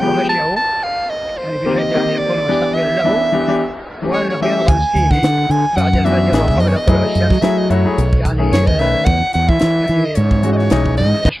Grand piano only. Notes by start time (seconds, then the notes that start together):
0.02 F3 G#3 B3 G4
1.66 D#3 A#3 C4 G4
1.94 D#3 A#3 C4 G4
2.48 E3 B3 D4 G4
3.04 E3 B3 D4 E4
3.32 E3 B3 D4 G4
3.47 E3 B3 D4 G4
4.02 E3 A3 C#4 G4
4.41 E3 A3 C#4 G4
6.04 E3 B3 D4 F#4
6.32 E3 B3 D4 G#4
6.88 F#3 A3 E4 G#4
7.41 F#3 A3 E4 G#4
7.70 F#3 A3 E4 F#4
7.85 F#3 A3 E4 G#4
8.38 D#3 A3 C#4 G#4
8.79 D#3 A3 C#4 B4
10.43 E3 G#3 C#4 F#4
10.71 E3 G#3 C#4 D#4